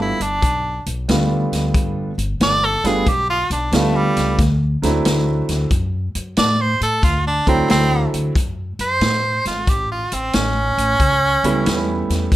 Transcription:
0.00 0.12 G1 medium
0.00 0.16 G3 medium
0.00 0.16 A3 medium
0.00 0.16 B3 medium
0.00 0.16 D4 medium
0.00 0.24 E4 medium
0.00 0.17 F4 medium
0.20 0.38 G1 medium
0.20 0.85 D4 loud
0.20 closed hi-hat medium
0.42 0.78 B1 medium
0.42 kick loud
0.42 closed hi-hat medium
0.86 1.04 B1 medium
0.86 closed hi-hat medium
1.08 1.44 D2 medium
1.08 2.10 G3 medium
1.08 2.10 A3 medium
1.08 2.10 B3 medium
1.08 2.10 D4 medium
1.08 2.11 F4 medium
1.08 snare loud
1.08 closed hi-hat medium
1.52 1.70 D2 medium
1.52 snare soft
1.52 closed hi-hat medium
1.74 2.10 G1 medium
1.74 kick loud
1.74 closed hi-hat medium
2.18 2.36 G1 medium
2.18 closed hi-hat medium
2.40 2.76 G1 medium
2.40 2.66 D5 loud
2.40 snare loud
2.40 closed hi-hat medium
2.65 2.88 A4 loud
2.84 3.02 G1 medium
2.84 3.04 G3 medium
2.84 3.05 A3 medium
2.84 3.05 B3 medium
2.84 3.05 D4 medium
2.84 3.05 F4 medium
2.84 3.10 G#4 medium
2.84 snare soft
2.84 closed hi-hat medium
3.06 3.42 B1 medium
3.06 3.29 G4 loud
3.06 kick loud
3.06 closed hi-hat medium
3.30 3.51 F4 loud
3.50 3.69 B1 medium
3.50 3.76 D4 medium
3.50 closed hi-hat medium
3.72 4.08 D2 medium
3.72 4.39 G3 medium
3.72 4.39 A3 medium
3.72 3.98 A3 medium
3.72 4.40 B3 medium
3.72 4.40 D4 medium
3.72 4.40 F4 medium
3.72 snare loud
3.72 closed hi-hat medium
3.97 4.39 G3 loud
4.17 4.35 C#2 medium
4.17 snare soft
4.17 closed hi-hat medium
4.39 4.74 D2 medium
4.39 kick loud
4.39 snare soft
4.39 closed hi-hat medium
4.82 5.01 D2 medium
4.82 5.66 F#3 medium
4.82 5.67 A3 medium
4.82 5.67 C4 medium
4.82 5.67 D4 medium
4.82 5.68 E4 medium
4.82 snare soft
4.82 closed hi-hat medium
5.05 5.41 D2 medium
5.05 snare loud
5.05 closed hi-hat medium
5.49 5.67 D2 medium
5.49 snare soft
5.49 closed hi-hat medium
5.71 6.07 F#2 medium
5.71 kick loud
5.71 closed hi-hat medium
6.15 6.33 F#2 medium
6.15 closed hi-hat medium
6.37 6.73 A2 medium
6.37 6.63 D5 loud
6.37 snare loud
6.37 closed hi-hat medium
6.61 6.82 C5 loud
6.81 6.99 A2 medium
6.81 7.03 A4 loud
6.81 closed hi-hat medium
7.03 7.39 D2 medium
7.03 7.25 F4 loud
7.03 kick loud
7.03 snare soft
7.03 closed hi-hat medium
7.27 7.48 D4 loud
7.47 7.65 D2 medium
7.47 8.31 F#3 medium
7.47 8.31 A3 medium
7.47 8.31 C4 medium
7.47 7.70 C4 loud
7.47 8.31 D4 medium
7.47 8.32 E4 medium
7.47 kick medium
7.47 closed hi-hat medium
7.69 8.05 D2 medium
7.69 8.13 C4 loud
7.69 snare loud
7.69 closed hi-hat medium
8.14 8.32 D2 medium
8.14 closed hi-hat medium
8.35 8.71 F#2 medium
8.35 kick loud
8.35 closed hi-hat medium
8.79 8.97 F#2 medium
8.79 9.44 C5 loud
8.79 closed hi-hat medium
9.01 9.37 A2 medium
9.01 snare loud
9.01 closed hi-hat medium
9.45 9.64 G#1 medium
9.45 9.71 F4 medium
9.45 snare soft
9.45 closed hi-hat medium
9.67 10.03 A1 medium
9.67 9.90 G4 loud
9.67 kick loud
9.67 closed hi-hat medium
9.92 10.15 F4 medium
10.12 10.30 A1 medium
10.12 10.36 C4 medium
10.12 closed hi-hat medium
10.33 10.70 A1 medium
10.33 12.28 C#4 loud
10.33 snare loud
10.33 closed hi-hat medium
10.78 10.96 A1 medium
10.78 closed hi-hat medium
11.00 11.35 C#2 medium
11.00 kick loud
11.00 closed hi-hat medium
11.44 11.62 C#2 medium
11.44 12.28 G3 medium
11.44 12.28 A3 medium
11.44 12.28 B3 medium
11.44 12.29 C#4 medium
11.44 12.29 E4 medium
11.44 closed hi-hat medium
11.66 12.02 E2 medium
11.66 snare loud
11.66 closed hi-hat medium
12.10 12.28 E2 medium
12.10 snare soft
12.10 closed hi-hat medium
12.32 12.36 A1 loud
12.32 kick loud
12.32 closed hi-hat medium

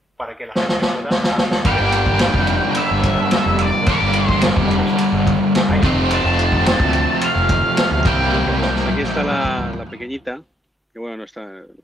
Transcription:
0.55 snare medium
0.69 snare medium
0.82 snare medium
1.10 snare medium
1.24 snare medium
1.38 snare medium
1.51 snare medium
1.65 1.77 G1 medium
1.65 3.86 G2 medium
1.65 3.86 D3 medium
1.65 3.89 G3 medium
1.65 3.87 A#3 medium
1.65 3.88 D4 medium
1.65 2.73 G5 loud
1.65 kick medium
1.65 ride medium
1.69 3.91 G4 medium
1.79 2.28 G1 medium
1.92 ride medium
2.06 kick medium
2.19 snare medium
2.19 ride medium
2.34 2.59 F1 medium
2.34 kick medium
2.47 ride medium
2.75 3.63 E5 medium
2.75 ride medium
2.91 3.15 G1 medium
3.03 kick medium
3.03 ride medium
3.31 snare loud
3.31 ride medium
3.46 3.70 F1 medium
3.59 3.87 D5 medium
3.59 ride medium
3.86 5.81 G2 medium
3.86 5.81 D3 medium
3.86 5.83 G3 medium
3.86 4.29 D5 medium
3.86 kick medium
3.86 ride medium
3.90 5.82 A#3 medium
3.90 5.82 D4 medium
3.90 5.85 G4 medium
4.01 4.50 G1 medium
4.13 ride medium
4.29 4.40 C5 medium
4.29 kick medium
4.41 snare loud
4.41 ride medium
4.56 4.81 F1 medium
4.56 kick medium
4.71 ride soft
4.98 ride medium
5.12 5.37 G1 medium
5.27 kick medium
5.27 ride soft
5.55 snare medium
5.55 ride medium
5.68 5.81 F1 medium
5.82 6.19 F1 medium
5.82 8.03 F2 medium
5.82 8.04 C3 medium
5.82 8.04 F3 medium
5.82 8.05 A3 medium
5.82 8.09 C4 medium
5.82 8.05 F4 medium
5.82 kick medium
5.82 ride medium
6.11 7.24 A5 loud
6.11 ride medium
6.24 6.73 F1 medium
6.39 ride medium
6.52 kick medium
6.66 snare loud
6.66 ride medium
6.80 7.04 D2 medium
6.80 kick medium
6.93 ride medium
7.21 8.06 F5 medium
7.21 ride medium
7.35 7.60 F1 medium
7.49 kick medium
7.49 ride medium
7.77 snare loud
7.77 ride medium
7.91 8.03 D2 medium
8.05 8.42 C2 medium
8.05 10.25 C3 medium
8.05 10.26 G3 medium
8.05 10.27 A#3 medium
8.05 9.96 G5 medium
8.05 kick medium
8.05 ride medium
8.09 10.28 E4 medium
8.33 high tom soft
8.46 8.96 C2 medium
8.46 high tom soft
8.62 snare medium
8.76 snare medium
8.88 mid tom medium
9.03 9.27 A#1 medium
9.03 snare medium
9.16 mid tom medium
9.31 mid tom medium
9.44 kick medium
9.58 9.82 C2 medium
9.58 mid tom medium
9.73 mid tom medium
9.86 mid tom medium
10.00 10.25 D2 medium
10.00 floor tom medium
10.13 floor tom medium
10.27 10.52 C2 medium
10.27 kick medium
10.41 snare medium

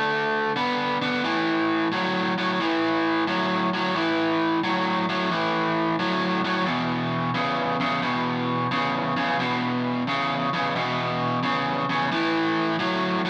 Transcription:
0.00 0.52 D3 medium
0.00 0.52 A3 medium
0.56 0.97 D3 medium
0.56 0.97 B3 loud
1.01 1.22 D3 medium
1.01 1.22 B3 medium
1.24 1.87 A2 medium
1.24 1.88 E3 medium
1.92 2.33 A2 medium
1.92 2.33 F#3 medium
2.38 2.58 A2 medium
2.38 2.58 F#3 medium
2.60 3.23 A2 medium
2.60 3.24 E3 medium
3.27 3.69 A2 medium
3.27 3.69 F#3 medium
3.73 3.93 A2 medium
3.73 3.94 F#3 medium
3.95 4.59 A2 medium
3.95 4.59 E3 medium
4.63 5.05 A2 medium
4.63 5.05 F#3 medium
5.09 5.29 A2 medium
5.09 5.29 F#3 medium
5.31 5.95 A2 medium
5.31 5.95 E3 medium
5.99 6.41 A2 medium
5.99 6.41 F#3 medium
6.44 6.65 A2 medium
6.44 6.65 F#3 medium
6.66 7.30 E2 medium
6.66 7.31 B2 medium
7.34 7.76 E2 medium
7.34 7.76 C#3 medium
7.80 8.01 E2 medium
7.80 8.01 C#3 medium
8.02 8.66 E2 medium
8.02 8.67 B2 medium
8.71 9.13 E2 medium
8.71 9.13 C#3 medium
9.16 9.37 E2 medium
9.16 9.37 C#3 medium
9.39 10.03 E2 medium
9.39 10.03 B2 medium
10.07 10.49 E2 medium
10.07 10.49 C#3 medium
10.53 10.73 E2 medium
10.53 10.74 C#3 medium
10.75 11.39 E2 medium
10.75 11.39 B2 medium
11.43 11.85 E2 medium
11.43 11.85 C#3 medium
11.89 12.09 E2 medium
11.89 12.10 C#3 medium
12.12 12.75 A2 medium
12.12 12.76 E3 medium
12.79 13.21 A2 medium
12.79 13.21 F#3 loud
13.25 13.30 A2 medium
13.25 13.30 F#3 medium

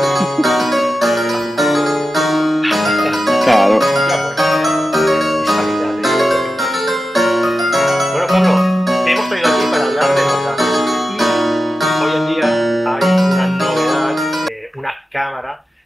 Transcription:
0.00 0.34 C#3 soft
0.00 0.17 F#4 medium
0.16 0.40 G#4 medium
0.44 0.90 B2 medium
0.44 0.59 D#4 medium
0.44 0.59 F#4 medium
0.44 0.59 A#4 medium
0.60 0.74 B4 medium
0.72 0.97 C#5 medium
1.02 1.47 A#2 medium
1.02 1.16 G#4 medium
1.02 1.16 A#4 medium
1.02 1.16 D5 medium
1.17 1.31 A#4 medium
1.29 1.54 B4 medium
1.58 2.03 D3 medium
1.58 1.72 D4 medium
1.58 1.72 F4 medium
1.58 1.73 A#4 medium
1.75 1.85 G#4 medium
1.86 2.15 G#4 medium
2.15 2.60 D#3 medium
2.15 2.68 D#4 medium
2.15 2.68 F#4 medium
2.15 2.63 A#4 medium
2.71 3.16 G#2 medium
2.71 2.85 G#4 medium
2.71 2.85 B4 medium
2.71 2.85 D#5 medium
2.85 3.00 F5 medium
2.99 3.13 D#5 medium
3.13 3.27 B4 medium
3.27 3.72 B2 medium
3.27 3.41 C#5 medium
3.41 3.55 B4 medium
3.52 3.81 C#5 medium
3.81 4.26 C#3 medium
3.81 3.95 G#4 medium
3.81 3.95 B4 medium
3.81 3.96 D#5 medium
3.96 4.10 F5 medium
4.09 4.34 F#5 medium
4.37 4.83 D#3 medium
4.37 4.52 C#5 medium
4.37 4.50 D#5 medium
4.37 4.52 G5 medium
4.52 4.66 D#5 medium
4.65 4.89 E5 medium
4.93 5.38 D#2 medium
4.93 5.07 G4 medium
4.93 5.07 A#4 medium
4.93 5.08 D#5 medium
5.07 5.20 C#5 medium
5.21 5.49 C#5 medium
5.47 5.93 G#2 medium
5.47 6.01 G#4 medium
5.47 6.01 B4 medium
5.47 5.95 D#5 medium
6.04 6.49 C3 medium
6.04 6.18 F4 medium
6.04 6.18 A4 medium
6.04 6.18 C5 medium
6.19 6.33 C#5 medium
6.31 6.60 C5 medium
6.59 7.05 C4 medium
6.59 6.74 A#4 medium
6.74 6.88 A4 medium
6.88 7.16 C5 medium
7.15 7.61 A#2 medium
7.15 7.43 F4 medium
7.15 7.43 A#4 medium
7.15 7.44 C#5 medium
7.43 7.58 D#5 medium
7.59 7.73 F5 medium
7.73 8.19 C#3 medium
7.73 7.87 A#4 medium
7.73 7.87 C#5 medium
7.73 7.87 E5 medium
7.88 8.02 F#5 medium
8.00 8.29 E5 medium
8.29 8.75 F#3 medium
8.29 8.44 D#5 medium
8.44 8.59 C#5 medium
8.57 8.82 D#5 medium
8.87 9.32 B2 medium
8.87 9.15 C#5 medium
9.16 9.44 B4 medium
9.44 9.90 B2 medium
9.44 9.58 D#4 medium
9.44 9.58 F#4 medium
9.44 9.58 A4 medium
9.60 9.73 B4 medium
9.74 9.97 A4 medium
10.01 10.48 C#3 medium
10.01 10.15 G#4 medium
10.17 10.30 F#4 medium
10.29 10.59 G#4 medium
10.58 11.07 B2 medium
10.58 10.73 D#4 medium
10.58 10.73 F#4 soft
10.58 10.74 A4 medium
10.74 10.89 G#4 medium
10.87 11.14 F#4 medium
11.19 11.69 A#2 soft
11.19 11.78 D#4 soft
11.19 11.78 F#4 soft
11.19 11.72 B4 medium
11.81 12.30 D#3 soft
11.81 12.39 D#4 soft
11.81 12.38 F#4 soft
11.81 12.33 A#4 medium
12.42 12.90 A#2 soft
13.01 13.43 F#3 medium
13.01 13.16 A#4 medium
13.18 13.32 B4 medium
13.31 13.56 A#4 medium
13.60 14.42 D#3 medium
13.60 13.75 G#4 medium
13.77 13.90 F#4 medium
13.88 14.12 G#4 medium
14.17 14.32 A#4 medium
14.33 14.46 B4 medium

